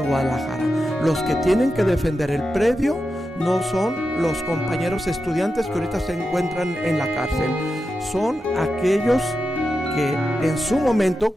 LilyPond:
<<
  \new Staff \with { instrumentName = "Glockenspiel" } { \time 5/4 \key ees \minor \tempo 4 = 107 r2 f'''2~ f'''8 r8 | r4 ees'''2~ ees'''8 r4. | r1 r4 | r2 r8 f'''2~ f'''8 | }
  \new Staff \with { instrumentName = "Clarinet" } { \time 5/4 \key ees \minor ges''8. ees''8. des''8 ees''4. r4. | des''4 ees''4 ees''4 ges''4 ges''4 | f''8 ees''4 r8 ees''4 r2 | des''8 ees''4. ges''4 ges''8 ees''8 des''8 c''8 | }
  \new Staff \with { instrumentName = "Cello" } { \time 5/4 \key ees \minor ees'1~ ees'8 r8 | ges'1~ ges'4 | aes'1~ aes'4 | ges'1~ ges'4 | }
  \new Staff \with { instrumentName = "Nylon-string guitar" } { \time 5/4 \key ees \minor des'4 ees'8 f'8 ges'8 des'4 ees'8 ges'8 bes8 | aes'4 ges'4 ees'8 ees'8 des'8 ees'8 ges'8 ees'8 | aes'4 ges'4 ees'8 ees'8 c'8 ees'8 ges'8 ees'8 | aes'4 ges'4 ees'8 ees'8 des'8 ees'8 ges'8 ees'8 | }
  \new Staff \with { instrumentName = "Ambient pad" } { \time 5/4 \key ees \minor <ees des' ges'>1~ <ees des' ges'>4 | r1 r4 | r1 r4 | <ees des' ges'>1~ <ees des' ges'>4 | }
  \new Staff \with { instrumentName = "Bass clarinet" } { \clef bass \time 5/4 \key ees \minor ees,4 bes,4 ees,4 bes,8 r8 ees,4 | ees,4 bes,4 ees,4 bes,4 ees,8 r8 | aes,4 ees4 aes,4 ees4 aes,8 r8 | ees,4 bes,4 ees,4 bes,4 ees,8 r8 | }
>>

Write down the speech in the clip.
Guadalajara. Los que tienen que defender el predio no son los compañeros estudiantes que ahorita se encuentran en la cárcel, son aquellos que en su momento,